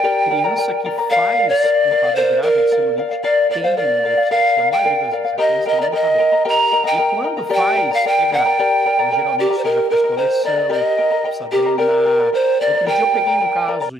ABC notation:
X:1
M:2/4
L:1/16
Q:1/4=112
K:Bb
V:1 name="Charango"
[GBdgb]2 [Bdgb] [Bdb] [Bdgb]2 [Bdgb] [Bdb] | [Bdf]2 [Bdf] [df] [Bdf]2 [Bdf] [df] | [Bdf]2 [Bdf] [df] [Bdf]2 [Bdf] [df] | [Bdf]2 [Bdf] [df] [Bdf]2 [Bdf] [df] |
[Bdf]2 [Bdf] [df] [Bdf]2 [Bdf] [df] | [GBegb]2 [Begb] [Beb] [Begb]2 [Begb] [Beb] | [GBegb]2 [Begb] [Beb] [Begb]2 [Begb] [Beb] | [GBdgb]2 [Bdgb] [Bdb] [Bdgb]2 [Bdgb] [Bdb] |
[GBdgb]2 [Bdgb] [Bdb] [Bdgb]2 [Bdgb] [Bdb] | [GBegb]2 [Begb] [Beb] [Begb]2 [Begb] [Beb] | [GBegb]2 [Begb] [Beb] [Begb]2 [Begb] [Beb] | [GBdgb]2 [Bdgb] [Bdb] [Bdgb]2 [Bdgb] [Bdb] |
[GBdgb]2 [Bdgb] [Bdb] [Bdgb]2 [Bdgb] [Bdb] |]
V:2 name="Pan flute"
g6 z2 | f3 d4- d | c2 B4 z2 | d2 d c d4 |
f3 g3 z2 | e2 e d e4 | b3 g3 z2 | g3 f g2 g2- |
g6 G3/2 c/2 | B2 B2 c2 d2 | e6 G2 | B4 c2 d2 |
g6 z2 |]